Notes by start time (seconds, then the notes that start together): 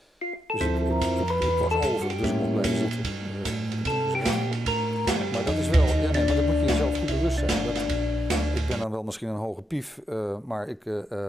0.21 F4
0.50 A4
0.60 D2 F3 C4 E4, kick, ride
0.81 A4
0.91 A#4
1.01 F2, kick, hi-hat pedal, ride
1.28 B4, ride
1.42 E2, kick, ride
1.71 A4
1.82 G2, kick, hi-hat pedal, ride
2.02 F#4
2.10 G4, ride
2.23 A2 G3 A#3 C#4 E4, kick, ride
2.64 A#2, kick, hi-hat pedal, ride
2.91 ride
3.04 G2, kick, ride
3.45 A2, kick, hi-hat pedal, ride
3.72 ride
3.85 C3 A4, kick, ride
4.15 G4
4.25 A#2, kick, snare, hi-hat pedal, ride
4.53 ride
4.66 A2 A#4, kick, ride
5.07 G2 G4, kick, snare, hi-hat pedal, ride
5.34 snare, ride
5.47 F2 D#4, kick, ride
5.73 D#4, kick, ride
5.87 D#2, hi-hat pedal
6.14 D4, ride
6.28 D2, kick, ride
6.68 C#2, kick, snare, hi-hat pedal, ride
6.95 C#2, ride
7.08 C2 E4, kick, ride
7.38 D4
7.49 G1, kick, snare, hi-hat pedal, ride
7.75 snare, ride
7.89 A#1, kick, ride
8.30 D2, kick, snare, hi-hat pedal, ride
8.57 ride
8.70 G2, kick, ride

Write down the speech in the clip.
Dus ik, ik, ik, ik was over, dus ik mocht blijven zitten, uh, heb ik toen gezegd. Ja. Maar dat is wel, ja nee, maar dat moet je jezelf goed bewust zijn. Dat, Ik ben dan wel misschien een hoge pief, uh, maar ik,